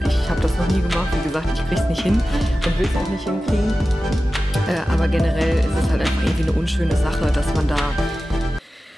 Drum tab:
CC |--------------------------------|--------------------------------|x-------------------------------|--------------------------------|
HH |x---x-xxx---ox--x---x-xxx---x---|x---x-xxx---ox--x---x-xxx---x---|x---x-xxx---o---x---x-xxx---x---|x---x-xxx---ox--x---x-xxx---x---|
CP |----------------x---------------|----------------x---------------|----------------x---------------|----------------x---------------|
SD |--------------------------------|----o---------------o-----------|--------------------------------|----o-----------o---o-----------|
BD |o-----o-----o-------------------|o-----o-----o-------o-----------|o-----o-----o-------------------|o-----o-----o-------o---o-------|

CC |--------------------------------|
HH |x---x-xxx---ox--x---x-xxx---x---|
CP |----------------x---------------|
SD |--------------------------------|
BD |o-----o-----o-------------------|